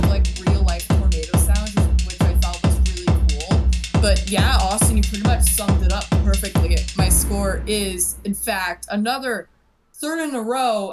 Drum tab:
HH |x-xxx-xxx-xxx-xx|x-xxx-xxx-xxx-xx|x-xxx-xxx-xxx-xx|x-xxx-xxx-xxx-xx|
BD |o---o---o---o---|o---o---o---o---|o---o---o---o---|o---o---o---o---|

HH |----------------|----------------|
BD |o---------------|----------------|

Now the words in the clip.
like real life tornado sounds which, which i thought was really cool but yeah austin you pretty much summed it up perfectly my score is in fact another third in a row